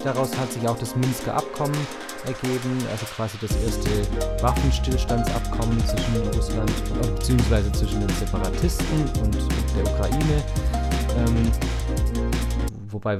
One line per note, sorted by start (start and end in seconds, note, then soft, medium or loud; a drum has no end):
0.00 0.17 C2 loud
0.00 0.65 G4 medium
0.00 0.29 C5 medium
0.00 3.11 C5 medium
0.00 0.64 D#5 medium
0.00 3.11 A#5 medium
0.00 riser medium
0.06 snare soft
0.12 0.31 G1 loud
0.12 0.54 A#3 medium
0.12 0.56 C4 medium
0.12 0.57 D#4 medium
0.12 snare medium
0.12 closed hi-hat medium
0.17 0.58 G4 medium
0.17 0.59 C5 loud
0.24 shaker medium
0.33 snare loud
0.33 closed hi-hat medium
0.33 shaker medium
0.50 snare soft
0.50 closed hi-hat medium
0.56 0.67 C2 loud
0.56 0.65 A#3 medium
0.56 0.66 C4 medium
0.56 0.67 D#4 medium
0.60 0.67 G4 medium
0.60 0.68 A#4 medium
0.60 closed hi-hat soft
0.66 1.58 A#1 loud
0.66 0.74 A#3 medium
0.66 0.75 C4 medium
0.66 0.75 D#4 medium
0.66 0.76 G4 medium
0.66 3.13 G#4 medium
0.66 0.76 C5 medium
0.66 3.13 C#5 medium
0.66 closed hi-hat medium
0.66 shaker soft
0.77 shaker soft
0.82 1.00 A#3 loud
0.82 1.01 C4 medium
0.82 1.02 D#4 medium
0.82 closed hi-hat medium
0.87 1.03 G4 medium
0.87 1.03 C5 loud
1.01 1.09 A#3 medium
1.01 1.10 C4 medium
1.01 1.10 D#4 medium
1.01 1.11 G4 medium
1.01 1.11 C5 medium
1.01 snare loud
1.01 closed hi-hat medium
1.01 shaker medium
1.12 shaker medium
1.17 1.35 A#3 medium
1.17 1.36 C4 medium
1.17 1.37 D#4 medium
1.17 snare soft
1.17 closed hi-hat medium
1.17 shaker soft
1.22 1.38 G4 medium
1.22 1.39 C5 loud
1.37 1.45 A#3 medium
1.37 1.45 C4 medium
1.37 1.46 D#4 medium
1.37 1.46 G4 medium
1.37 1.47 C5 medium
1.37 closed hi-hat medium
1.37 closed hi-hat loud
1.37 shaker soft
1.53 2.08 F1 loud
1.53 1.71 A#3 medium
1.53 1.72 C4 medium
1.53 1.73 D#4 medium
1.53 closed hi-hat medium
1.58 1.73 G4 medium
1.58 1.74 C5 loud
1.65 shaker medium
1.72 1.80 A#3 medium
1.72 1.81 C4 medium
1.72 1.81 D#4 medium
1.72 1.82 G4 medium
1.72 1.82 C5 medium
1.72 snare loud
1.72 closed hi-hat medium
1.72 closed hi-hat loud
1.72 shaker medium
1.88 2.06 A#3 loud
1.88 2.07 C4 medium
1.88 2.08 D#4 medium
1.88 closed hi-hat medium
1.93 2.09 G4 medium
1.93 2.09 C5 loud
2.01 snare medium
2.01 closed hi-hat soft
2.07 2.81 A#1 loud
2.07 2.16 A#3 medium
2.07 2.16 C4 medium
2.07 2.16 D#4 medium
2.07 2.17 G4 medium
2.07 2.17 C5 loud
2.07 closed hi-hat loud
2.07 shaker medium
2.18 shaker soft
2.25 2.33 A#3 medium
2.25 2.34 C4 medium
2.25 2.34 D#4 medium
2.25 2.34 G4 medium
2.25 2.35 C5 loud
2.25 closed hi-hat medium
2.35 closed hi-hat soft
2.43 2.51 A#3 medium
2.43 2.51 C4 medium
2.43 2.52 D#4 medium
2.43 2.52 G4 medium
2.43 2.52 C5 medium
2.43 snare loud
2.43 closed hi-hat loud
2.43 closed hi-hat medium
2.43 shaker medium
2.52 closed hi-hat soft
2.52 shaker medium
2.60 2.69 A#3 medium
2.60 2.69 C4 medium
2.60 2.69 D#4 medium
2.60 2.70 G4 medium
2.60 2.70 C5 medium
2.60 snare soft
2.60 closed hi-hat medium
2.60 shaker soft
2.78 3.15 G#1 loud
2.78 2.86 A#3 medium
2.78 2.87 C4 medium
2.78 2.87 D#4 medium
2.78 2.87 G4 medium
2.78 2.88 C5 loud
2.78 closed hi-hat medium
2.78 closed hi-hat loud
2.78 shaker soft
2.89 snare soft
2.96 3.04 A#3 medium
2.96 3.04 C4 medium
2.96 3.05 D#4 medium
2.96 3.05 G4 medium
2.96 3.06 C5 medium
2.96 snare medium
2.96 closed hi-hat medium
3.07 shaker medium
3.49 4.40 F1 loud
3.49 3.57 G#3 medium
3.49 9.11 G#3 medium
3.49 3.57 D#4 medium
3.49 3.58 F4 medium
3.49 3.58 G4 medium
3.49 3.59 C5 medium
3.49 9.11 F5 medium
3.49 6.30 G5 medium
3.49 9.11 D#6 medium
3.49 kick loud
3.49 closed hi-hat medium
3.49 closed hi-hat loud
3.49 crash loud
3.49 shaker soft
3.60 shaker soft
3.65 4.08 G#3 loud
3.65 4.09 D#4 medium
3.65 4.10 F4 medium
3.65 snare soft
3.65 closed hi-hat medium
3.70 4.11 G4 medium
3.70 4.12 C5 loud
3.86 snare loud
3.86 closed hi-hat medium
3.86 closed hi-hat loud
3.86 shaker soft
3.95 snare medium
3.95 shaker medium
4.03 closed hi-hat medium
4.03 shaker soft
4.09 4.88 G#3 loud
4.09 4.89 D#4 medium
4.09 4.89 F4 medium
4.09 snare soft
4.14 4.90 G4 medium
4.14 4.91 A#4 loud
4.21 4.42 D#5 medium
4.21 closed hi-hat medium
4.21 shaker soft
4.38 4.90 C2 loud
4.38 closed hi-hat medium
4.48 4.69 G#5 medium
4.48 snare soft
4.48 shaker medium
4.56 snare loud
4.56 closed hi-hat medium
4.56 closed hi-hat loud
4.56 shaker soft
4.65 kick loud
4.65 closed hi-hat soft
4.74 closed hi-hat medium
4.83 closed hi-hat soft
4.90 5.78 F1 loud
4.90 4.95 G#3 loud
4.90 4.96 D#4 medium
4.90 4.96 F4 medium
4.90 4.97 G4 medium
4.90 4.97 C5 loud
4.90 kick loud
4.90 closed hi-hat medium
4.90 shaker soft
5.01 shaker soft
5.06 5.49 G#3 medium
5.06 5.50 D#4 medium
5.06 5.51 F4 medium
5.06 5.16 F5 medium
5.06 snare soft
5.06 closed hi-hat medium
5.11 5.52 G4 medium
5.11 5.53 F5 loud
5.17 5.39 F5 medium
5.17 closed hi-hat soft
5.27 snare loud
5.27 closed hi-hat loud
5.27 closed hi-hat medium
5.27 shaker soft
5.36 snare medium
5.36 closed hi-hat soft
5.36 shaker medium
5.44 closed hi-hat medium
5.44 shaker soft
5.50 6.20 G#3 loud
5.50 6.21 D#4 medium
5.50 6.22 F4 loud
5.50 snare soft
5.55 6.23 G4 medium
5.55 6.24 A#4 loud
5.62 closed hi-hat loud
5.62 closed hi-hat medium
5.62 shaker soft
5.71 snare soft
5.79 6.14 D#1 loud
5.79 kick loud
5.79 snare medium
5.79 closed hi-hat medium
5.89 6.10 D#5 medium
5.89 shaker medium
5.97 snare loud
5.97 closed hi-hat medium
5.97 shaker soft
6.15 6.31 D#1 medium
6.15 6.42 A#4 loud
6.15 closed hi-hat medium
6.22 6.30 G#3 medium
6.22 6.30 D#4 medium
6.22 6.31 F4 medium
6.22 6.31 G4 medium
6.22 6.32 C5 loud
6.22 closed hi-hat soft
6.31 7.22 F1 loud
6.31 6.39 G#3 medium
6.31 6.40 D#4 medium
6.31 6.40 F4 medium
6.31 6.40 G4 medium
6.31 6.41 C5 medium
6.31 kick loud
6.31 closed hi-hat medium
6.31 shaker soft
6.42 shaker soft
6.47 6.90 G#3 loud
6.47 6.92 D#4 medium
6.47 6.92 F4 medium
6.47 snare soft
6.47 closed hi-hat medium
6.52 6.93 G4 medium
6.52 6.94 C5 loud
6.67 snare loud
6.67 closed hi-hat medium
6.67 shaker soft
6.77 snare medium
6.77 shaker medium
6.86 closed hi-hat medium
6.86 shaker soft
6.91 7.70 G#3 loud
6.91 7.71 D#4 medium
6.91 7.72 F4 medium
6.91 snare soft
6.96 7.73 G4 medium
6.96 7.74 A#4 loud
7.03 closed hi-hat medium
7.03 shaker soft
7.21 7.72 C2 loud
7.21 closed hi-hat medium
7.30 snare soft
7.30 shaker medium
7.39 snare loud
7.39 closed hi-hat medium
7.39 shaker soft
7.47 kick loud
7.47 closed hi-hat soft
7.56 closed hi-hat medium
7.64 closed hi-hat soft
7.72 8.61 F1 loud
7.72 7.78 G#3 medium
7.72 7.78 D#4 medium
7.72 7.78 F4 medium
7.72 7.79 G4 medium
7.72 7.79 C5 loud
7.72 kick loud
7.72 closed hi-hat medium
7.72 shaker soft
7.83 shaker soft
7.88 8.31 G#3 loud
7.88 8.33 D#4 medium
7.88 8.34 F4 medium
7.88 snare soft
7.88 closed hi-hat medium
7.93 8.34 G4 medium
7.93 8.35 F5 loud
8.01 closed hi-hat soft
8.08 snare loud
8.08 closed hi-hat medium
8.08 shaker soft
8.17 snare medium
8.17 closed hi-hat soft
8.17 shaker medium
8.27 closed hi-hat medium
8.27 shaker soft
8.33 8.85 G#3 loud
8.33 8.86 D#4 medium
8.33 8.87 F4 medium
8.33 snare soft
8.38 8.88 G4 medium
8.38 8.89 A#4 loud
8.44 closed hi-hat medium
8.44 shaker soft
8.53 snare soft
8.62 8.96 D#1 loud
8.62 kick loud
8.62 snare medium
8.62 closed hi-hat medium
8.71 shaker medium
8.79 snare loud
8.79 closed hi-hat medium
8.79 shaker soft
8.87 8.94 G#3 loud
8.87 8.95 D#4 medium
8.87 8.95 F4 medium
8.87 8.96 G4 medium
8.87 8.96 C5 loud
8.96 9.13 D#1 medium
8.96 9.01 G#3 medium
8.96 9.01 D#4 medium
8.96 9.02 F4 medium
8.96 9.02 G4 medium
8.96 9.03 F5 loud
8.96 closed hi-hat medium
9.06 closed hi-hat soft
9.13 10.05 C2 loud
9.13 9.21 A#3 medium
9.13 9.22 C4 medium
9.13 9.22 D#4 medium
9.13 9.23 G4 medium
9.13 12.70 A#4 medium
9.13 9.23 C5 medium
9.13 11.94 D#5 medium
9.13 11.95 G5 medium
9.13 12.70 C6 medium
9.13 kick loud
9.13 closed hi-hat medium
9.13 shaker soft
9.24 shaker soft
9.29 9.72 A#3 loud
9.29 9.74 C4 medium
9.29 9.75 D#4 medium
9.29 snare soft
9.29 closed hi-hat medium
9.34 9.76 G4 medium
9.34 9.76 C5 loud
9.50 snare loud
9.50 closed hi-hat medium
9.50 shaker soft
9.59 snare medium
9.59 shaker medium
9.68 closed hi-hat medium
9.68 shaker soft
9.73 10.52 A#3 medium
9.73 10.53 C4 medium
9.73 10.54 D#4 medium
9.73 snare soft
9.78 10.55 G4 medium
9.78 10.56 A#4 loud
9.86 10.07 D#5 medium
9.86 closed hi-hat medium
9.86 closed hi-hat loud
9.86 shaker soft
10.03 10.55 G1 loud
10.03 closed hi-hat medium
10.12 10.33 G5 medium
10.12 snare soft
10.12 shaker medium
10.21 snare loud
10.21 closed hi-hat medium
10.21 shaker soft
10.30 kick loud
10.30 closed hi-hat soft
10.38 closed hi-hat medium
10.47 closed hi-hat soft
10.54 11.43 C2 loud
10.54 10.60 A#3 loud
10.54 10.60 C4 medium
10.54 10.61 D#4 medium
10.54 10.61 G4 medium
10.54 10.62 C5 loud
10.54 kick loud
10.54 closed hi-hat medium
10.54 shaker medium
10.65 shaker soft
10.70 11.13 A#3 medium
10.70 11.15 C4 medium
10.70 11.16 D#4 medium
10.70 10.81 F5 medium
10.70 snare soft
10.70 closed hi-hat medium
10.75 11.17 G4 medium
10.75 11.18 F5 loud
10.83 closed hi-hat soft
10.91 snare loud
10.91 closed hi-hat medium
10.91 closed hi-hat loud
10.91 shaker medium
11.00 snare medium
11.00 closed hi-hat soft
11.00 shaker medium
11.09 11.59 C5 medium
11.09 closed hi-hat medium
11.09 shaker soft
11.14 11.85 A#3 loud
11.14 11.86 C4 medium
11.14 11.87 D#4 medium
11.14 snare soft
11.20 11.88 G4 loud
11.20 11.89 A#4 loud
11.27 closed hi-hat medium
11.27 shaker medium
11.36 snare soft
11.44 11.78 A#1 loud
11.44 kick loud
11.44 snare medium
11.44 closed hi-hat medium
11.53 shaker medium
11.62 snare loud
11.62 closed hi-hat medium
11.62 closed hi-hat loud
11.62 shaker medium
11.80 11.96 A#1 medium
11.80 closed hi-hat medium
11.87 11.94 A#3 medium
11.87 11.95 C4 medium
11.87 11.95 D#4 medium
11.87 11.96 G4 medium
11.87 11.96 C5 loud
11.87 closed hi-hat soft
11.95 12.70 A#1 loud
11.95 12.04 A#3 medium
11.95 12.04 C#4 medium
11.95 12.70 C#4 medium
11.95 12.05 F4 medium
11.95 12.05 G#4 medium
11.95 12.05 C5 loud
11.95 12.70 G#5 medium
11.95 kick loud
11.95 closed hi-hat medium
11.95 shaker medium
12.06 shaker soft
12.11 12.54 A#3 loud
12.11 12.56 C#4 medium
12.11 12.57 F4 medium
12.11 closed hi-hat medium
12.15 12.58 G#4 medium
12.15 12.59 C5 loud
12.15 snare soft
12.15 closed hi-hat medium
12.33 snare loud
12.33 closed hi-hat medium
12.33 shaker medium
12.42 snare medium
12.42 shaker medium
12.50 closed hi-hat medium
12.50 shaker soft
12.56 12.70 A#3 medium
12.56 12.70 C#4 medium
12.56 12.70 F4 medium
12.56 snare soft
12.61 12.70 G#4 medium
12.61 12.70 A#4 loud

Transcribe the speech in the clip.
Daraus hat sich auch das Minsker Abkommen ergeben, also quasi das erste Waffenstillstandsabkommen zwischen Russland und oder beziehungsweise zwischen den Separatisten und der Ukraine. Ähm, wobei